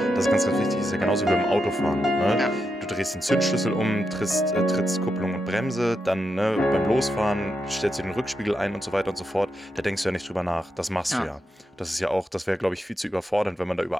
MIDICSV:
0, 0, Header, 1, 2, 480
1, 0, Start_track
1, 0, Key_signature, -5, "major"
1, 0, Tempo, 505051
1, 501, Time_signature, 4, 2, 24, 8
1, 11483, End_track
2, 0, Start_track
2, 0, Title_t, "Upright piano"
2, 0, Program_c, 0, 0
2, 0, Control_c, 0, 64, 127
2, 0, Note_on_c, 0, 49, 50
2, 0, Note_on_c, 0, 56, 41
2, 0, Note_on_c, 0, 58, 58
2, 0, Note_on_c, 0, 61, 61
2, 0, Note_on_c, 0, 65, 83
2, 0, Note_on_c, 0, 66, 55
2, 0, Note_on_c, 0, 70, 69
2, 0, Note_on_c, 0, 73, 100
2, 0, Note_on_c, 0, 77, 104
2, 0, Note_on_c, 0, 85, 61
2, 1, Note_on_c, 0, 71, 80
2, 26, Note_on_c, 0, 59, 58
2, 234, Note_off_c, 0, 71, 0
2, 239, Note_off_c, 0, 73, 0
2, 239, Note_on_c, 0, 73, 81
2, 247, Note_off_c, 0, 59, 0
2, 264, Note_off_c, 0, 61, 0
2, 264, Note_on_c, 0, 61, 56
2, 492, Note_off_c, 0, 49, 0
2, 492, Note_on_c, 0, 49, 48
2, 499, Note_off_c, 0, 56, 0
2, 499, Note_on_c, 0, 56, 46
2, 505, Note_off_c, 0, 66, 0
2, 505, Note_on_c, 0, 66, 54
2, 715, Note_off_c, 0, 49, 0
2, 944, Note_off_c, 0, 61, 0
2, 963, Note_on_c, 0, 75, 78
2, 989, Note_on_c, 0, 63, 68
2, 991, Note_off_c, 0, 73, 0
2, 1019, Note_off_c, 0, 75, 0
2, 1042, Note_off_c, 0, 63, 0
2, 1206, Note_off_c, 0, 77, 0
2, 1206, Note_on_c, 0, 77, 94
2, 1234, Note_off_c, 0, 65, 0
2, 1234, Note_on_c, 0, 65, 58
2, 1659, Note_off_c, 0, 77, 0
2, 1674, Note_off_c, 0, 65, 0
2, 1687, Note_off_c, 0, 56, 0
2, 1690, Note_off_c, 0, 66, 0
2, 1697, Note_on_c, 0, 49, 42
2, 1701, Note_on_c, 0, 56, 39
2, 1705, Note_on_c, 0, 66, 45
2, 1914, Note_off_c, 0, 49, 0
2, 1917, Note_off_c, 0, 56, 0
2, 1918, Note_off_c, 0, 66, 0
2, 1939, Note_on_c, 0, 77, 92
2, 1953, Note_on_c, 0, 65, 68
2, 2170, Note_off_c, 0, 65, 0
2, 2178, Note_on_c, 0, 75, 82
2, 2187, Note_off_c, 0, 77, 0
2, 2195, Note_on_c, 0, 63, 65
2, 2433, Note_off_c, 0, 58, 0
2, 2433, Control_c, 0, 64, 0
2, 2438, Note_off_c, 0, 70, 0
2, 2442, Note_off_c, 0, 85, 0
2, 2582, Control_c, 0, 64, 127
2, 3100, Note_off_c, 0, 75, 0
2, 3109, Note_off_c, 0, 63, 0
2, 3129, Note_on_c, 0, 73, 79
2, 3133, Note_on_c, 0, 51, 50
2, 3140, Note_on_c, 0, 54, 42
2, 3146, Note_on_c, 0, 63, 55
2, 3148, Note_on_c, 0, 61, 56
2, 3455, Note_off_c, 0, 51, 0
2, 3459, Note_off_c, 0, 54, 0
2, 3462, Note_off_c, 0, 63, 0
2, 4065, Note_off_c, 0, 61, 0
2, 4090, Note_on_c, 0, 75, 62
2, 4109, Note_on_c, 0, 63, 52
2, 4123, Note_off_c, 0, 73, 0
2, 4145, Note_off_c, 0, 75, 0
2, 4162, Note_off_c, 0, 63, 0
2, 4326, Note_on_c, 0, 73, 66
2, 4335, Note_on_c, 0, 54, 45
2, 4342, Note_on_c, 0, 58, 43
2, 4345, Note_on_c, 0, 61, 55
2, 4349, Control_c, 0, 64, 0
2, 4506, Control_c, 0, 64, 127
2, 5020, Note_off_c, 0, 54, 0
2, 5024, Note_off_c, 0, 58, 0
2, 5734, Note_off_c, 0, 73, 0
2, 5746, Note_off_c, 0, 61, 0
2, 6236, Note_on_c, 0, 61, 63
2, 6252, Note_on_c, 0, 65, 62
2, 6261, Note_on_c, 0, 37, 63
2, 6270, Note_on_c, 0, 68, 61
2, 6272, Control_c, 0, 64, 0
2, 6290, Note_on_c, 0, 73, 65
2, 6461, Control_c, 0, 64, 127
2, 9345, Note_off_c, 0, 61, 0
2, 9361, Note_off_c, 0, 65, 0
2, 9371, Note_off_c, 0, 37, 0
2, 9380, Note_off_c, 0, 68, 0
2, 9400, Note_off_c, 0, 73, 0
2, 11483, End_track
0, 0, End_of_file